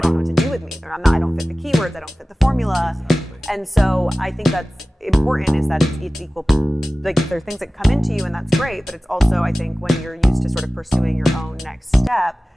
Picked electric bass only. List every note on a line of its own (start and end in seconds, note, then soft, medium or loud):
0.04 0.88 E2 medium
1.05 2.17 E2 medium
2.41 3.53 B1 medium
3.77 4.89 B1 medium
5.13 5.41 D2 medium
5.48 6.31 D2 medium
6.49 7.61 D2 medium
7.85 8.97 A1 medium
9.21 10.05 A1 medium
10.24 10.80 B1 medium
10.92 11.76 B1 medium
11.94 12.07 B1 medium